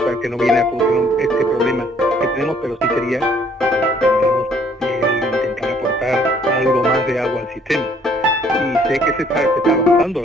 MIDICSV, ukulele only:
0, 0, Header, 1, 2, 480
1, 0, Start_track
1, 0, Tempo, 402145
1, 235, Time_signature, 4, 2, 24, 8
1, 11968, End_track
2, 0, Start_track
2, 0, Title_t, "Ukulele"
2, 0, Program_c, 0, 24
2, 0, Note_on_c, 0, 65, 88
2, 0, Note_on_c, 0, 69, 75
2, 0, Note_on_c, 0, 74, 83
2, 232, Note_off_c, 0, 65, 0
2, 236, Note_off_c, 0, 74, 0
2, 237, Note_off_c, 0, 69, 0
2, 463, Note_on_c, 0, 65, 87
2, 472, Note_on_c, 0, 70, 69
2, 472, Note_on_c, 0, 74, 91
2, 542, Note_off_c, 0, 65, 0
2, 544, Note_off_c, 0, 70, 0
2, 546, Note_off_c, 0, 74, 0
2, 583, Note_on_c, 0, 77, 94
2, 589, Note_on_c, 0, 70, 74
2, 590, Note_on_c, 0, 65, 63
2, 806, Note_off_c, 0, 65, 0
2, 807, Note_off_c, 0, 77, 0
2, 808, Note_off_c, 0, 70, 0
2, 941, Note_on_c, 0, 65, 66
2, 947, Note_on_c, 0, 70, 64
2, 950, Note_on_c, 0, 76, 74
2, 1310, Note_off_c, 0, 65, 0
2, 1312, Note_off_c, 0, 76, 0
2, 1314, Note_off_c, 0, 70, 0
2, 1553, Note_on_c, 0, 74, 78
2, 1562, Note_on_c, 0, 70, 55
2, 1567, Note_on_c, 0, 65, 63
2, 1774, Note_off_c, 0, 65, 0
2, 1774, Note_off_c, 0, 70, 0
2, 1774, Note_off_c, 0, 74, 0
2, 1911, Note_on_c, 0, 65, 71
2, 1913, Note_on_c, 0, 70, 63
2, 1917, Note_on_c, 0, 72, 80
2, 2202, Note_off_c, 0, 70, 0
2, 2204, Note_off_c, 0, 65, 0
2, 2206, Note_off_c, 0, 72, 0
2, 2395, Note_on_c, 0, 65, 73
2, 2402, Note_on_c, 0, 74, 77
2, 2404, Note_on_c, 0, 70, 55
2, 2470, Note_off_c, 0, 65, 0
2, 2471, Note_off_c, 0, 70, 0
2, 2473, Note_off_c, 0, 74, 0
2, 2517, Note_on_c, 0, 65, 79
2, 2519, Note_on_c, 0, 70, 58
2, 2520, Note_on_c, 0, 77, 76
2, 2733, Note_off_c, 0, 70, 0
2, 2735, Note_off_c, 0, 65, 0
2, 2736, Note_off_c, 0, 77, 0
2, 2871, Note_on_c, 0, 74, 66
2, 2877, Note_on_c, 0, 70, 59
2, 2888, Note_on_c, 0, 65, 60
2, 3238, Note_off_c, 0, 70, 0
2, 3239, Note_off_c, 0, 65, 0
2, 3239, Note_off_c, 0, 74, 0
2, 3458, Note_on_c, 0, 74, 66
2, 3463, Note_on_c, 0, 70, 61
2, 3468, Note_on_c, 0, 65, 60
2, 3686, Note_off_c, 0, 65, 0
2, 3687, Note_off_c, 0, 70, 0
2, 3688, Note_off_c, 0, 74, 0
2, 3822, Note_on_c, 0, 65, 75
2, 3825, Note_on_c, 0, 70, 63
2, 3835, Note_on_c, 0, 74, 66
2, 4072, Note_off_c, 0, 65, 0
2, 4075, Note_off_c, 0, 70, 0
2, 4076, Note_off_c, 0, 74, 0
2, 4302, Note_on_c, 0, 72, 78
2, 4305, Note_on_c, 0, 64, 75
2, 4310, Note_on_c, 0, 67, 57
2, 4384, Note_off_c, 0, 64, 0
2, 4385, Note_off_c, 0, 67, 0
2, 4386, Note_off_c, 0, 72, 0
2, 4435, Note_on_c, 0, 72, 81
2, 4440, Note_on_c, 0, 64, 67
2, 4448, Note_on_c, 0, 67, 53
2, 4657, Note_off_c, 0, 64, 0
2, 4657, Note_off_c, 0, 72, 0
2, 4658, Note_off_c, 0, 67, 0
2, 4786, Note_on_c, 0, 72, 74
2, 4790, Note_on_c, 0, 64, 65
2, 4799, Note_on_c, 0, 67, 56
2, 5156, Note_off_c, 0, 67, 0
2, 5157, Note_off_c, 0, 64, 0
2, 5158, Note_off_c, 0, 72, 0
2, 5384, Note_on_c, 0, 72, 74
2, 5391, Note_on_c, 0, 64, 57
2, 5398, Note_on_c, 0, 67, 59
2, 5612, Note_off_c, 0, 72, 0
2, 5613, Note_off_c, 0, 64, 0
2, 5613, Note_off_c, 0, 67, 0
2, 5743, Note_on_c, 0, 64, 89
2, 5748, Note_on_c, 0, 67, 76
2, 5753, Note_on_c, 0, 72, 79
2, 6042, Note_off_c, 0, 64, 0
2, 6045, Note_off_c, 0, 67, 0
2, 6045, Note_off_c, 0, 72, 0
2, 6224, Note_on_c, 0, 64, 77
2, 6226, Note_on_c, 0, 67, 65
2, 6237, Note_on_c, 0, 72, 73
2, 6307, Note_off_c, 0, 64, 0
2, 6309, Note_off_c, 0, 67, 0
2, 6311, Note_off_c, 0, 72, 0
2, 6356, Note_on_c, 0, 72, 79
2, 6359, Note_on_c, 0, 64, 66
2, 6369, Note_on_c, 0, 67, 63
2, 6576, Note_off_c, 0, 64, 0
2, 6578, Note_off_c, 0, 67, 0
2, 6578, Note_off_c, 0, 72, 0
2, 6713, Note_on_c, 0, 67, 66
2, 6715, Note_on_c, 0, 64, 87
2, 6717, Note_on_c, 0, 72, 94
2, 7078, Note_off_c, 0, 64, 0
2, 7080, Note_off_c, 0, 67, 0
2, 7081, Note_off_c, 0, 72, 0
2, 7316, Note_on_c, 0, 72, 75
2, 7322, Note_on_c, 0, 64, 63
2, 7333, Note_on_c, 0, 67, 59
2, 7538, Note_off_c, 0, 64, 0
2, 7538, Note_off_c, 0, 72, 0
2, 7540, Note_off_c, 0, 67, 0
2, 7678, Note_on_c, 0, 67, 71
2, 7683, Note_on_c, 0, 72, 65
2, 7685, Note_on_c, 0, 64, 75
2, 7921, Note_off_c, 0, 72, 0
2, 7922, Note_off_c, 0, 67, 0
2, 7924, Note_off_c, 0, 64, 0
2, 8155, Note_on_c, 0, 64, 69
2, 8165, Note_on_c, 0, 72, 75
2, 8166, Note_on_c, 0, 69, 64
2, 8234, Note_off_c, 0, 64, 0
2, 8235, Note_off_c, 0, 69, 0
2, 8237, Note_off_c, 0, 72, 0
2, 8279, Note_on_c, 0, 64, 84
2, 8286, Note_on_c, 0, 69, 64
2, 8287, Note_on_c, 0, 72, 85
2, 8498, Note_off_c, 0, 64, 0
2, 8498, Note_off_c, 0, 69, 0
2, 8501, Note_off_c, 0, 72, 0
2, 8632, Note_on_c, 0, 69, 64
2, 8640, Note_on_c, 0, 64, 64
2, 8649, Note_on_c, 0, 72, 72
2, 9000, Note_off_c, 0, 69, 0
2, 9001, Note_off_c, 0, 64, 0
2, 9002, Note_off_c, 0, 72, 0
2, 9231, Note_on_c, 0, 64, 91
2, 9238, Note_on_c, 0, 72, 99
2, 9244, Note_on_c, 0, 69, 60
2, 9452, Note_off_c, 0, 64, 0
2, 9456, Note_off_c, 0, 72, 0
2, 9457, Note_off_c, 0, 69, 0
2, 9602, Note_on_c, 0, 69, 79
2, 9608, Note_on_c, 0, 64, 84
2, 9616, Note_on_c, 0, 72, 88
2, 9891, Note_off_c, 0, 64, 0
2, 9891, Note_off_c, 0, 69, 0
2, 9891, Note_off_c, 0, 72, 0
2, 10065, Note_on_c, 0, 69, 72
2, 10067, Note_on_c, 0, 64, 69
2, 10076, Note_on_c, 0, 72, 77
2, 10145, Note_off_c, 0, 64, 0
2, 10146, Note_off_c, 0, 69, 0
2, 10146, Note_off_c, 0, 72, 0
2, 10192, Note_on_c, 0, 64, 75
2, 10200, Note_on_c, 0, 72, 85
2, 10202, Note_on_c, 0, 69, 60
2, 10411, Note_off_c, 0, 64, 0
2, 10415, Note_off_c, 0, 69, 0
2, 10416, Note_off_c, 0, 72, 0
2, 10556, Note_on_c, 0, 64, 73
2, 10559, Note_on_c, 0, 69, 56
2, 10561, Note_on_c, 0, 72, 71
2, 10916, Note_off_c, 0, 69, 0
2, 10917, Note_off_c, 0, 64, 0
2, 10919, Note_off_c, 0, 72, 0
2, 11157, Note_on_c, 0, 69, 69
2, 11163, Note_on_c, 0, 64, 64
2, 11173, Note_on_c, 0, 72, 75
2, 11373, Note_off_c, 0, 64, 0
2, 11373, Note_off_c, 0, 69, 0
2, 11374, Note_off_c, 0, 72, 0
2, 11511, Note_on_c, 0, 69, 80
2, 11520, Note_on_c, 0, 64, 76
2, 11524, Note_on_c, 0, 72, 71
2, 11753, Note_off_c, 0, 69, 0
2, 11754, Note_off_c, 0, 64, 0
2, 11754, Note_off_c, 0, 72, 0
2, 11968, End_track
0, 0, End_of_file